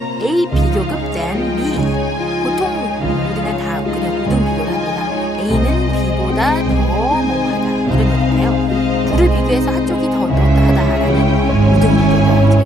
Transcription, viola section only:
0.00 0.28 A#3 medium
0.00 0.32 F4 soft
0.52 0.90 F3 soft
0.52 0.90 F4 soft
0.93 1.35 G#3 soft
0.93 1.35 D#4 soft
1.34 1.77 F3 soft
1.34 1.77 F4 soft
1.76 2.19 G#3 soft
1.76 2.19 D#4 soft
2.19 2.58 F3 soft
2.19 2.58 F4 soft
2.60 3.02 G#3 soft
2.60 3.03 D#4 soft
3.02 3.44 F3 soft
3.02 3.44 F4 soft
3.43 3.85 G#3 soft
3.43 3.85 D#4 soft
3.85 4.25 F3 soft
3.85 4.24 F4 soft
4.27 4.69 G#3 soft
4.27 4.69 D#4 soft
4.68 5.10 F3 soft
4.68 5.10 F4 soft
5.09 5.50 G#3 soft
5.09 5.48 D#4 soft
5.49 5.86 C4 soft
5.49 5.86 D#4 soft
5.89 6.29 G#3 soft
5.89 6.28 C4 soft
6.30 6.69 C4 soft
6.30 6.70 D#4 soft
6.70 7.10 G#3 soft
6.70 7.08 C4 soft
7.09 7.47 C4 soft
7.09 7.47 D#4 soft
7.49 7.90 G#3 soft
7.49 7.88 C4 soft
7.89 8.28 C4 medium
7.89 8.30 D#4 soft
8.30 8.71 G#3 soft
8.30 8.69 C4 soft
8.70 9.07 C4 soft
8.70 9.07 D#4 soft
9.10 9.49 G#3 soft
9.10 9.47 C4 soft
9.49 9.87 C4 soft
9.49 9.89 D#4 soft
9.88 10.29 G#3 soft
9.88 10.29 C4 soft
10.29 12.65 C#4 medium
10.29 12.65 E4 medium

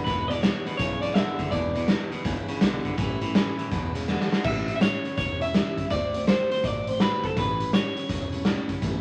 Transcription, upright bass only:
0.07 0.49 E1 medium
0.66 muted upright bass stroke medium
0.79 1.21 B1 medium
1.39 muted upright bass stroke medium
1.52 1.94 E1 loud
2.11 muted upright bass stroke medium
2.25 2.45 C#2 medium
2.48 muted upright bass stroke medium
2.61 2.81 B1 medium
2.85 muted upright bass stroke medium
2.98 3.40 A1 loud
3.58 muted upright bass stroke medium
3.72 4.13 E1 medium
4.32 muted upright bass stroke medium
4.45 4.86 A1 loud
5.04 muted upright bass stroke medium
5.17 5.59 E1 medium
5.90 6.32 D2 loud
6.51 muted upright bass stroke medium
6.64 7.06 A1 medium
7.37 7.79 A1 loud
7.97 muted upright bass stroke medium
8.10 8.51 E1 medium
8.82 9.01 A1 medium

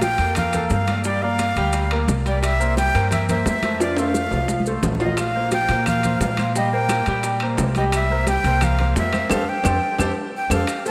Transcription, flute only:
0.02 0.34 G5 loud
0.37 0.69 F5 loud
0.72 1.03 F5 medium
1.06 1.24 D5 medium
1.22 1.91 F5 loud
2.27 2.42 D5 medium
2.43 2.75 E5 loud
2.78 3.09 G5 loud
3.12 3.28 E5 medium
3.29 3.45 E5 medium
3.47 3.79 E5 loud
3.81 4.01 D5 medium
3.99 4.67 F5 medium
5.03 5.18 D#5 medium
5.19 5.51 F5 loud
5.53 5.85 G5 loud
5.88 6.19 F5 loud
6.22 6.53 F5 medium
6.57 6.72 D#5 medium
6.72 7.37 G5 loud
7.78 7.84 D#5 medium
7.95 8.26 E5 loud
8.29 8.65 G5 loud
8.64 8.97 F5 loud
8.98 9.29 E5 loud
9.31 9.50 F5 loud
9.49 10.17 G5 loud
10.37 10.51 G5 medium
10.53 10.84 F5 loud
10.87 10.90 A5 loud

